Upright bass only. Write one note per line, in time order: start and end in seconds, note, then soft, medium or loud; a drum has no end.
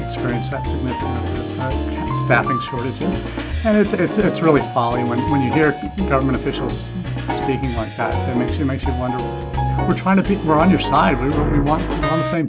0.00 0.27 A#1 medium
0.28 0.63 C2 medium
0.64 0.99 D#2 medium
1.00 1.34 F2 loud
1.35 1.70 G2 loud
1.70 2.05 D2 loud
2.06 2.41 C2 medium
2.42 2.63 A#1 medium
2.64 muted upright bass stroke soft
2.76 3.12 G#1 medium
3.12 3.47 A#1 loud
3.49 3.71 D#2 medium
3.72 muted upright bass stroke soft
3.84 4.06 F#2 medium
4.07 muted upright bass stroke soft
4.20 4.55 C#3 medium
4.56 4.90 A#2 medium
4.91 5.26 G#2 medium
5.26 5.61 F#2 medium
5.62 5.97 D#2 medium
5.98 6.33 C#2 medium
6.33 6.68 G#1 loud
6.69 7.04 A#1 medium
7.04 7.39 B1 medium
7.40 7.75 C#2 medium
7.77 8.11 G#2 medium
8.11 8.33 F#2 medium
8.35 muted upright bass stroke soft
8.48 8.82 F2 medium
8.83 9.04 D#2 loud
9.06 muted upright bass stroke soft
9.18 9.53 C#2 medium
9.53 9.88 C2 loud
9.89 10.10 B1 medium
10.12 muted upright bass stroke soft
10.24 10.58 A#1 loud
10.59 10.94 G#1 loud
10.95 11.29 G1 medium
11.30 11.65 F1 medium
11.66 12.01 G#1 loud
12.01 12.34 C2 medium